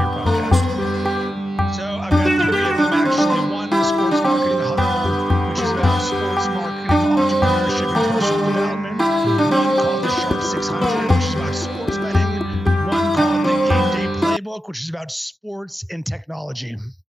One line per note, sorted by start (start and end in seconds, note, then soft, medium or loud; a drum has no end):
0.00 1.97 G2 medium
0.00 0.13 D3 medium
0.00 0.75 G3 medium
0.00 0.28 B3 medium
0.13 2.59 D3 medium
0.25 0.50 A3 medium
0.25 tabla ge soft
0.51 1.28 B3 medium
0.51 tabla tin medium
0.51 tabla ge medium
0.75 1.36 G3 medium
0.75 1.03 G4 soft
1.05 1.30 G4 soft
1.05 tabla na medium
1.36 3.20 G3 medium
1.59 tabla na medium
1.59 tabla ge medium
1.98 4.43 G2 medium
2.11 2.25 D4 medium
2.11 tabla na medium
2.11 tabla ge medium
2.25 2.38 F#4 medium
2.39 2.48 E4 medium
2.48 2.65 G4 medium
2.48 2.52 A4 medium
2.59 5.04 D3 medium
2.65 2.79 F#4 medium
2.65 tabla na medium
2.78 2.91 D4 medium
2.92 3.05 E4 medium
2.92 tabla na medium
3.05 3.17 C4 medium
3.17 3.82 G3 medium
3.17 3.31 D4 medium
3.17 tabla tin medium
3.32 3.44 B3 medium
3.71 4.11 E4 medium
3.71 3.96 G4 soft
3.71 tabla na medium
3.82 5.66 G3 medium
3.98 4.23 G4 soft
3.98 tabla na medium
4.11 4.24 D4 medium
4.24 4.77 C4 medium
4.24 tabla na medium
4.43 7.65 G2 medium
4.51 4.75 G4 soft
4.77 5.59 B3 medium
4.77 tabla na medium
4.77 tabla ge medium
5.04 5.83 D3 medium
5.04 5.29 G4 soft
5.04 tabla ge soft
5.30 5.55 G4 soft
5.30 tabla na medium
5.30 tabla ge medium
5.57 5.77 A3 medium
5.57 5.82 G4 soft
5.57 tabla te medium
5.66 6.44 G3 medium
5.77 5.83 C4 medium
5.83 8.27 D3 medium
5.83 6.59 B3 medium
5.83 tabla tin medium
5.83 tabla ge medium
6.12 6.35 G4 soft
6.37 6.61 G4 soft
6.37 tabla na medium
6.44 7.06 G3 medium
6.64 6.88 G4 soft
6.89 7.17 D4 medium
6.89 tabla na medium
6.89 tabla ge medium
7.06 8.87 G3 medium
7.17 7.42 C4 medium
7.42 7.96 B3 medium
7.42 tabla na medium
7.42 tabla ge medium
7.66 10.09 G2 medium
7.66 7.93 G4 soft
7.95 8.20 A3 medium
7.95 tabla na medium
8.21 8.70 G3 medium
8.21 tabla na medium
8.27 10.70 D3 medium
8.47 8.72 G4 soft
8.47 tabla tin medium
8.88 9.49 G3 medium
8.99 9.36 E4 medium
8.99 tabla na medium
9.27 9.51 G4 soft
9.38 9.51 D4 medium
9.49 11.31 G3 medium
9.49 10.03 C4 medium
9.49 tabla na medium
9.77 10.02 G4 soft
9.77 tabla na medium
10.03 10.85 B3 medium
10.03 tabla te medium
10.10 12.52 G2 medium
10.18 tabla te medium
10.30 10.55 G4 soft
10.30 tabla ke medium
10.44 tabla te medium
10.56 10.81 G4 soft
10.56 tabla te medium
10.70 13.12 D3 medium
10.70 tabla te medium
10.81 11.08 A3 medium
10.81 tabla ke medium
10.97 tabla te medium
11.09 11.84 B3 medium
11.09 tabla tin loud
11.09 tabla ge medium
11.31 11.92 G3 medium
11.36 11.60 G4 soft
11.62 tabla te medium
11.75 tabla te medium
11.87 12.12 G4 soft
11.87 tabla ke medium
11.92 13.73 G3 medium
12.02 tabla te medium
12.13 12.38 G4 soft
12.13 tabla na medium
12.13 tabla ge medium
12.41 tabla te medium
12.52 14.37 G2 medium
12.52 tabla ge medium
12.65 12.90 G4 soft
12.65 tabla na medium
12.65 tabla ge medium
12.92 13.17 E4 medium
12.92 tabla te medium
13.12 14.37 D3 medium
13.17 13.44 D4 medium
13.17 tabla na medium
13.44 13.71 C4 medium
13.44 tabla te medium
13.70 14.33 G3 medium
13.70 13.95 B3 medium
13.70 tabla na medium
13.70 tabla ge medium
13.97 14.21 G4 soft
14.22 14.37 E4 loud
14.22 tabla te medium
14.33 14.37 G3 medium